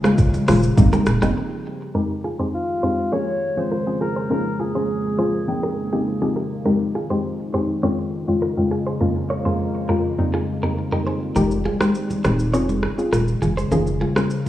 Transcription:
Already playing: ambient pad C#3 F3 G#4 A#4
0.04 synth pluck G#3 A#3 C#4 F4, clean electric guitar G#4 C5, cross-stick, high conga, shaker
0.18 kick, shaker
0.34 high conga, shaker
0.47 sub bass D#1, synth pluck G#3 A#3 C#4 F4, clean electric guitar G#4 C5, cross-stick, open hi-hat, low conga, shaker
0.63 shaker
0.77 sub bass F1, synth pluck G3 A#3 C4 D#4, ambient pad G3 C4 G4, kick, shaker
0.92 clean electric guitar G4 A#4, high conga, shaker
1.06 sub bass D#1, cross-stick, shaker
1.22 sub bass F1, synth pluck G3 A#3 C4 D#4, clean electric guitar D#4 G4, cross-stick, shaker
1.94 synth pluck F2 G#3 C4 D#4 G4, ambient pad F2 D#3 G#3 G4, clean electric guitar G4 A#4
2.25 clean electric guitar F4 G#4
2.39 synth pluck F2 G#3 C4 D#4 G4, clean electric guitar G#4 C5
2.55 alto saxophone F4
2.83 synth pluck F2 G#3 C4 D#4 G4, clean electric guitar G#4 C5
3.12 ambient pad C#3 A#3, synth pluck F3 A#3 C#4 F4 G#4, clean electric guitar A#4 C#5, alto saxophone C#5
3.57 synth pluck F3 C4 C#4 F4 G#4, alto saxophone C5
3.72 clean electric guitar F4 A#4
3.86 synth pluck F3 C4 C#4 F4 G#4
4.01 clean electric guitar F4 G#4, alto saxophone A#4
4.16 clean electric guitar G#4 C5
4.30 synth pluck F3 A#3 C#4 F4 G#4, clean electric guitar D#4 A#4, alto saxophone A#4
4.60 clean electric guitar F4 G#4, alto saxophone G#4
4.75 synth pluck F3 A#3 C#4 F4 G#4, clean electric guitar G#4 C5
5.18 synth pluck F3 A#3 C#4 F4 G#4, clean electric guitar G#4 C5
5.48 ambient pad D#3 C4, synth pluck F3 A#3 C4 D#4 G5
5.63 clean electric guitar G4 A#4
5.92 synth pluck F3 A#3 C4 D#4 G4, clean electric guitar D#4 G4
6.22 synth pluck F3 A#3 C4 D#4 G4, clean electric guitar F4 G#4
6.36 clean electric guitar G4 A#4
6.65 synth pluck F2 G#3 C4 D#4 G4, ambient pad G#3, clean electric guitar G4 A#4
6.95 clean electric guitar F4 G#4
7.10 synth pluck F2 G#3 C4 D#4 G4, clean electric guitar G#4 C5
7.53 synth pluck F2 G#3 C4 D#4 G4, clean electric guitar G#4 C5
7.83 synth pluck F2 G#3 C4 C#4 F4, ambient pad F2 C#3 G#3 A#3, clean electric guitar A#4 C#5
8.28 synth pluck F2 G#3 C4 C#4 F4
8.42 clean electric guitar F4 A#4
8.57 synth pluck F2 G#3 C4 C#4 F4
8.71 clean electric guitar F4 G#4
8.87 clean electric guitar G#4 C5
9.01 synth pluck F2 G#3 A#3 C#4 F4, clean electric guitar D#4 A#4
9.30 clean electric guitar A#4 C#5
9.45 synth pluck F2 G#3 A#3 C#4 F4, clean electric guitar G#4 C5
9.89 synth pluck F2 G#3 A#3 C#4 F4, clean electric guitar G4 A#4
10.18 synth pluck F2 G3 A#3 C4 D#4, ambient pad F2 D#3 G3 A#3 C4
10.34 clean electric guitar F4 G#4
10.63 synth pluck F2 G3 A#3 C4 D#4, clean electric guitar G4 A#4
10.92 synth pluck F2 G3 A#3 C4 D#4, clean electric guitar G4 A#4
11.07 clean electric guitar G#4 C5
11.36 sub bass F1, ambient pad F3 D#4 G4 G#4, synth pluck G#3 C4 D#4 G4, clean electric guitar G4 A#4, low conga, shaker
11.51 shaker
11.66 clean electric guitar F4 G#4, high conga
11.81 synth pluck G#3 C4 D#4 G4, clean electric guitar G#4 C5, cross-stick, high conga, shaker
11.95 shaker
12.10 high conga, shaker
12.24 sub bass D#1, synth pluck G#3 C4 D#4 G4, clean electric guitar G#4 C5, cross-stick, low conga, shaker
12.39 shaker
12.53 sub bass F1, ambient pad C#3 G#3 A#3, synth pluck C4 C#4 F4 G#4, clean electric guitar A#4 C#5, shaker
12.69 high conga, shaker
12.83 cross-stick
12.98 synth pluck C4 C#4 F4 G#4, shaker
13.12 sub bass D#1, clean electric guitar F4 A#4, cross-stick, high conga, shaker
13.28 shaker
13.42 sub bass F1, clean electric guitar F4 G#4, high conga, low conga, shaker
13.57 clean electric guitar G#4 C5, shaker
13.71 sub bass F1, ambient pad F3 G#4 A#4, synth pluck A#3 C#4 F4 G#4, clean electric guitar D#4 A#4, low conga, shaker
13.87 shaker
14.01 clean electric guitar F4 G#4, high conga
14.16 synth pluck A#3 C#4 F4 G#4, clean electric guitar G#4 C5, cross-stick, high conga, shaker
14.30 shaker

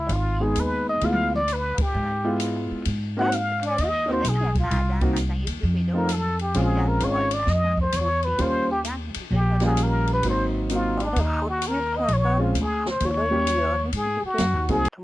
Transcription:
Already playing: muted trumpet E4
0.09 upright bass G#1, kick, ride
0.13 muted trumpet F4
0.40 upright piano G#3 B3 D#4 G#4, muted trumpet G#4
0.56 upright bass D#2, hi-hat pedal, ride
0.60 muted trumpet B4
0.89 muted trumpet D#5
1.01 upright bass D2, upright piano G#3 B3 E4 F4, muted trumpet F5, kick, ride
1.36 muted trumpet D5
1.48 hi-hat pedal, ride
1.53 muted trumpet B4
1.78 muted trumpet G4, muted upright bass stroke, kick, ride
1.95 upright bass G#2
2.24 upright piano G#3 B3 E4 F4
2.40 hi-hat pedal, ride
2.71 muted upright bass stroke
2.85 upright bass G#2, kick, ride
3.17 upright piano A#3 C4 D#4 F#4, muted trumpet F#5
3.32 muted trumpet F5, hi-hat pedal, ride
3.63 muted trumpet D5, ride
3.78 upright bass D#2, muted trumpet D#5, kick, ride
4.08 upright piano A#3 C4 D#4 F#4
4.12 muted trumpet C5
4.24 upright bass B1, hi-hat pedal, ride
4.29 muted trumpet G#4
4.55 kick, ride
4.59 muted trumpet F4
4.71 upright bass C2, kick, ride
5.01 upright piano A#3 C4 D#4 F#4, kick, ride
5.16 hi-hat pedal, ride
5.47 upright bass D#2, ride
5.63 upright bass F2, kick
5.93 upright piano A3 C4 D#4 F4
5.97 muted trumpet A#4
6.09 muted trumpet A4, hi-hat pedal, ride
6.39 muted trumpet G4, ride
6.54 upright bass A#1, upright piano G#3 C4 C#4 F4, kick, ride
6.58 muted trumpet G#4
6.88 muted trumpet A#4
7.00 upright bass G#1, upright piano G#3 C4 C#4 F4, muted trumpet C#5, hi-hat pedal, ride
7.31 muted trumpet D5, ride
7.47 upright bass F2, muted trumpet D#5, kick, snare
7.77 muted trumpet C5, kick
7.92 upright bass E2, hi-hat pedal, ride
7.97 muted trumpet C#5
8.23 muted trumpet B4, ride
8.38 upright bass D#2, upright piano G3 A#3 C#4 F4, muted trumpet C5, kick, ride
8.71 muted trumpet G4
8.85 hi-hat pedal, ride
9.14 muted upright bass stroke, ride
9.31 upright bass A#1, kick
9.35 muted trumpet G4
9.60 upright piano G3 A#3 C#4 F4, snare, ride
9.66 muted trumpet G#4
9.77 hi-hat pedal, ride
9.83 muted trumpet A#4
10.07 ride
10.13 muted trumpet B4
10.23 upright bass G#1, upright piano F#3 A#3 C4 D#4, kick, ride
10.30 muted trumpet C5
10.70 upright piano F#3 A#3 C4 D#4, hi-hat pedal, ride
10.75 muted trumpet F4
11.00 muted trumpet D4, ride
11.16 upright bass D#2, kick, ride
11.20 muted trumpet D#4
11.49 muted trumpet F#4
11.62 hi-hat pedal, ride
11.68 muted trumpet A#4
11.97 muted trumpet D#5
12.08 upright bass A#1, kick, ride
12.13 muted trumpet C#5
12.38 upright piano G#3 C4 C#4 F4
12.43 muted trumpet F4
12.54 upright bass D2, hi-hat pedal, ride
12.61 muted trumpet G#4
12.86 muted trumpet C5, snare
13.00 upright bass D#2, kick, ride
13.06 muted trumpet C#5
13.31 upright piano G3 A#3 C#4 G4
13.47 hi-hat pedal, ride
13.92 upright bass G#2, kick, ride
13.97 muted trumpet G#4
14.23 muted trumpet F#4, muted upright bass stroke
14.38 upright bass F#2, kick, snare, hi-hat pedal, ride
14.53 upright bass D#2
14.69 upright bass C2, upright piano F#3 A#3 C4 D#4 G#4, muted trumpet G#4, kick, ride
14.84 upright bass D#2, kick, ride

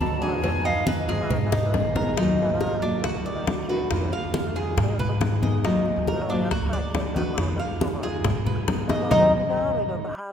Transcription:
Already playing: cuban tres A4, flute A5
0.00 upright bass D2, nylon-string guitar D3 A3 D4 F#4, cowbell, high conga
0.21 nylon-string guitar A3 D4 F#4, cuban tres G#4, flute G#5
0.43 upright bass F2, nylon-string guitar B2 D#3 G#3 D#4 F4, cowbell, high conga
0.64 nylon-string guitar G#3 D#4 F4, cuban tres D#5, flute F5, high conga
0.86 upright bass F2, cuban tres B4, flute D#5, cowbell, high conga
1.08 upright bass G2, nylon-string guitar D#3 G#3 D#4 F4, cuban tres G#4, flute D#5, cowbell
1.30 upright bass G#2, muted nylon-string guitar stroke, cowbell, high conga, low conga
1.52 cuban tres D#4, high bongo, high conga, low conga
1.73 upright bass A#1, nylon-string guitar G#3 B3 D#4 G#4, cowbell, low bongo, high conga
1.95 nylon-string guitar G#3 B3 D#4 G#4, cuban tres A#4, low bongo, high conga
2.17 upright bass D#2, nylon-string guitar D#3 F#3 A#3 F4, cuban tres D#4, high bongo, high conga
2.38 nylon-string guitar F#3 A#3 F4, high conga
2.49 upright bass D#2
2.61 cuban tres A#4, high bongo, high conga
2.82 nylon-string guitar F#3 A#3 F4, cuban tres D4, high conga
3.04 upright bass D2, cuban tres F#4, muted nylon-string guitar stroke, high bongo, high conga
3.15 upright bass D2
3.26 cuban tres D5, high conga
3.47 nylon-string guitar D3 A3 D4 F#4, high bongo, low bongo, high conga
3.69 nylon-string guitar A3 D4 F#4, cuban tres B4
3.91 upright bass F2, nylon-string guitar B2 D#3 G#3 D#4 F4, high bongo, high conga
4.12 nylon-string guitar G#3 D#4 F4, cuban tres F5, high bongo, high conga
4.23 upright bass F2
4.34 high bongo, high conga
4.55 nylon-string guitar D#3 G#3 D#4 F4, cuban tres G#4, high bongo
4.77 upright bass G#2, muted nylon-string guitar stroke, high bongo, high conga, low conga
4.88 upright bass G#2
4.99 cuban tres B4, high bongo, high conga, low conga
5.21 nylon-string guitar G#3 B3 D#4 G#4, high bongo, low bongo, high conga
5.42 nylon-string guitar G#3 B3 D#4 G#4, cuban tres D#5, high conga
5.64 upright bass D#2, nylon-string guitar D#3 F#3 A#3 F4, cuban tres D#4, high bongo, high conga
5.86 nylon-string guitar F#3 A#3 F4, high conga
5.96 upright bass D#2
6.07 cuban tres A#4, high bongo, high conga
6.29 nylon-string guitar F#3 A#3 F4, cuban tres D4, high conga
6.50 upright bass D2, cuban tres F#4, muted nylon-string guitar stroke, high bongo, high conga
6.61 upright bass D2
6.73 cuban tres D5, high conga
6.94 nylon-string guitar D3 A3 D4 F#4, high bongo, low bongo, high conga
7.16 nylon-string guitar A3 D4 F#4, cuban tres B4, high conga
7.37 upright bass F2, nylon-string guitar B2 D#3 G#3 D#4 F4, high bongo, high conga
7.59 nylon-string guitar G#3 D#4 F4, cuban tres F5, high bongo, high conga
7.70 upright bass F2
7.81 high bongo, high conga
8.03 nylon-string guitar D#3 G#3 D#4 F4, cuban tres G#4, high bongo
8.24 upright bass G#2, muted nylon-string guitar stroke, high bongo, high conga, low conga
8.35 upright bass G#2
8.46 cuban tres B4, high bongo, high conga, low conga
8.67 nylon-string guitar G#3 B3 D#4 G#4, high bongo, low bongo, high conga
8.89 nylon-string guitar G#3 B3 D#4 G#4, cuban tres D#5, high bongo, high conga
9.11 upright bass D#2, nylon-string guitar D#3 F#3 A#3 F4, cuban tres D#4 A#4 D#5, low bongo, low conga

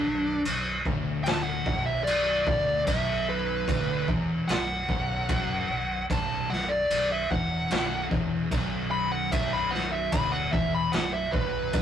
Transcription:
Already playing: lead electric guitar D4
0.06 fingered electric bass B0, distorted electric guitar B1
0.45 fingered electric bass B0, distorted electric guitar B1, crash
0.86 fingered electric bass D1, distorted electric guitar D2, kick
1.24 lead electric guitar A5, snare, crash
1.43 lead electric guitar F#5
1.65 fingered electric bass B0, distorted electric guitar B1, kick
1.86 lead electric guitar E5
2.04 lead electric guitar D5, crash
2.47 fingered electric bass D1, distorted electric guitar D2, kick
2.87 fingered electric bass B0, distorted electric guitar B1, lead electric guitar E5, kick, crash
3.29 lead electric guitar B4
3.68 fingered electric bass D1, distorted electric guitar D2, kick, crash
4.08 fingered electric bass E1, distorted electric guitar E2, kick
4.48 fingered electric bass B0, distorted electric guitar B1, lead electric guitar F#5, snare, crash
4.88 fingered electric bass B0, distorted electric guitar B1, kick
5.29 fingered electric bass F#1, distorted electric guitar F#2, kick, crash
5.69 fingered electric bass B0, distorted electric guitar B1
6.10 fingered electric bass B0, distorted electric guitar B1, lead electric guitar A5, kick, crash
6.49 fingered electric bass B0, distorted electric guitar B1, lead electric guitar F#5, snare
6.69 lead electric guitar D5
6.90 fingered electric bass B0, distorted electric guitar B1, crash
7.12 lead electric guitar E5
7.31 fingered electric bass E1, distorted electric guitar E2, lead electric guitar F#5, kick
7.71 fingered electric bass B0, distorted electric guitar B1, snare, crash
8.11 fingered electric bass E1, distorted electric guitar E2, kick
8.51 fingered electric bass B0, distorted electric guitar B1, kick, crash
8.91 lead electric guitar B5
9.12 lead electric guitar F#5
9.32 fingered electric bass B0, distorted electric guitar B1, lead electric guitar E5, kick, crash
9.53 lead electric guitar B5
9.71 lead electric guitar F#5, snare
9.93 lead electric guitar E5
10.12 fingered electric bass D1, distorted electric guitar D2, lead electric guitar B5, kick, crash
10.32 lead electric guitar F#5
10.52 fingered electric bass E1, distorted electric guitar E2, lead electric guitar E5, kick
10.75 lead electric guitar B5
10.92 fingered electric bass B0, distorted electric guitar B1, lead electric guitar F#5, snare, crash
11.13 lead electric guitar E5
11.32 fingered electric bass B0, distorted electric guitar B1, lead electric guitar B4, kick
11.73 fingered electric bass F#1, distorted electric guitar F#2, kick, crash

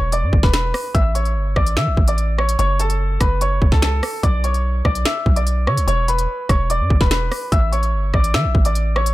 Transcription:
Already playing: 808-style bass E1, grand piano C#5 C#6
0.12 grand piano D5 D6, closed hi-hat
0.23 808-style bass G2
0.33 808-style bass G1, kick
0.43 808-style bass E1, grand piano B4 B5, kick, snare
0.53 grand piano B4 B5, finger snap, snare, closed hi-hat
0.74 cross-stick, open hi-hat
0.95 808-style bass A1, grand piano E5 E6, kick, closed hi-hat
1.15 grand piano C#5 C#6, closed hi-hat
1.25 closed hi-hat
1.36 808-style bass G1
1.56 808-style bass A1, grand piano D5 D6, kick, cross-stick
1.67 closed hi-hat
1.77 808-style bass E3, grand piano E5 E6, finger snap, snare
1.87 808-style bass A1
1.97 808-style bass A1, kick
2.08 grand piano D5 D6, closed hi-hat
2.18 closed hi-hat
2.38 grand piano C#5 C#6, cross-stick
2.49 closed hi-hat
2.59 808-style bass F#1, grand piano C#5 C#6, closed hi-hat
2.79 grand piano A4 A5, closed hi-hat
2.90 closed hi-hat
3.21 808-style bass F#1, grand piano B4 B5, kick, cross-stick, closed hi-hat
3.41 grand piano C#5 C#6, closed hi-hat
3.62 808-style bass F#1, kick
3.72 808-style bass C#2, grand piano A4 A5, kick, snare
3.82 grand piano A4 A5, finger snap, snare, closed hi-hat
4.03 cross-stick, open hi-hat
4.23 808-style bass B1, grand piano D5 D6, kick, closed hi-hat
4.44 grand piano C#5 C#6, closed hi-hat
4.54 closed hi-hat
4.85 808-style bass B1, grand piano D5 D6, kick, cross-stick
4.95 closed hi-hat
5.05 grand piano E5 E6, finger snap, snare
5.26 808-style bass B1, kick
5.36 grand piano D5 D6, closed hi-hat
5.47 closed hi-hat
5.67 808-style bass D3, grand piano C#5 C#6, cross-stick
5.77 808-style bass B1, closed hi-hat
5.87 808-style bass E1, grand piano C#5 C#6, closed hi-hat
6.08 grand piano B4 B5, closed hi-hat
6.19 closed hi-hat
6.49 808-style bass E1, grand piano C#5 C#6, kick, cross-stick, closed hi-hat
6.70 grand piano D5 D6, closed hi-hat
6.80 808-style bass G2
6.90 808-style bass G1, kick
7.01 808-style bass E1, grand piano B4 B5, kick, snare
7.11 grand piano B4 B5, finger snap, snare, closed hi-hat
7.32 cross-stick, open hi-hat
7.52 808-style bass A1, grand piano E5 E6, kick, closed hi-hat
7.72 grand piano C#5 C#6, closed hi-hat
7.83 closed hi-hat
7.93 808-style bass G1
8.14 808-style bass A1, grand piano D5 D6, kick, cross-stick
8.24 closed hi-hat
8.34 808-style bass E3, grand piano E5 E6, finger snap, snare
8.45 808-style bass A1
8.55 808-style bass A1, kick
8.65 grand piano D5 D6, closed hi-hat
8.75 closed hi-hat
8.96 grand piano C#5 C#6, cross-stick
9.06 closed hi-hat

